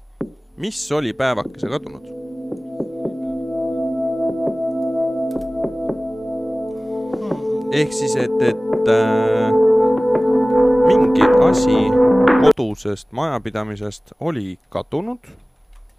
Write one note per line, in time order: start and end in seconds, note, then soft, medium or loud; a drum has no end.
0.21 12.51 C4 medium
0.21 kick loud
0.32 12.51 A4 medium
0.85 12.51 B4 medium
1.03 6.72 E5 medium
1.45 kick medium
1.63 kick loud
2.52 kick medium
2.80 kick loud
3.05 kick loud
4.29 kick medium
4.47 kick loud
5.36 kick medium
5.64 kick medium
5.89 kick loud
6.71 12.40 A5 medium
7.13 kick medium
7.31 kick loud
8.20 kick medium
8.48 kick medium
8.73 kick loud
9.97 kick medium
10.15 kick loud
11.04 kick medium
11.22 snare medium
11.32 high tom medium
11.50 mid tom medium
11.57 kick loud
11.57 closed hi-hat medium
11.57 mid tom medium
11.75 11.87 A3 medium
11.75 mid tom medium
11.85 closed hi-hat soft
11.93 closed hi-hat medium
12.03 mid tom medium
12.11 12.45 G3 medium
12.21 mid tom medium
12.28 snare loud
12.28 closed hi-hat medium
12.39 12.51 E5 medium
12.39 mid tom medium
12.46 12.51 A4 loud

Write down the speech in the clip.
mis oli päevakese kadunud? Hmm. ehk siis, et, et äh, mingi asi kodusest majapidamisest oli kadunud